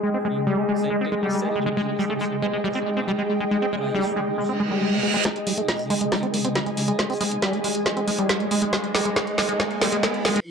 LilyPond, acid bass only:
\new Staff \with { instrumentName = "Acid bass" } { \clef bass \time 4/4 \tempo 4 = 138 aes16 c'16 aes16 r16 g16 a16 aes16 r16 aes16 c'16 aes16 g8 a16 aes16 aes16 | aes16 r16 g16 a16 aes16 r16 aes16 aes16 g16 c'16 r16 c'16 g16 aes16 r16 aes16 | aes16 c'16 aes16 r16 g16 a16 aes16 r16 aes16 c'16 aes16 g8 a16 aes16 aes16 | aes16 r16 g16 a16 aes16 r16 aes16 aes16 g16 c'16 r16 c'16 g16 aes16 r16 aes16 |
aes16 c'16 aes16 r16 g16 a16 aes16 r16 aes16 c'16 aes16 g8 a16 aes16 aes16 | aes16 r16 g16 aes16 aes16 r16 aes16 aes16 aes16 r16 g16 aes16 aes16 r16 aes16 aes16 | }